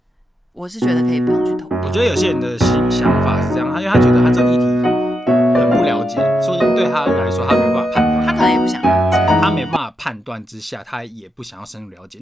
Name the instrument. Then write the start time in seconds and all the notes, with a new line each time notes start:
grand piano
0.82 B2
1.27 F#3 D#4 F#4
1.71 F#2
2.16 F#3 D#4 F#4
2.61 B1 B2
3.05 F#1 F#2
3.49 F#3 D#4 F#4
3.94 B1 B2 F#4 B4
4.38 B2 B4 D#5
4.84 F#3 D#4 F#4 D#5 F#5
5.27 B2 C#5 E5
5.55 B4 D5
5.71 G#3 D4 F4 D5 F5
6.17 C#3 C#5 E5
6.60 F#3 A#3 F#4 B4 D#5
7.06 F#2 A#4 C#5
7.50 F#3 A#3 F#4 B4 D#5
7.95 D#2 D#5 F#5
8.40 F#3 B3 D#4 F#5 A#5
8.83 F#2 E5 G#5
9.12 D#5 F#5
9.28 E3 G#3 D#4 F#5 A#5
9.73 G#5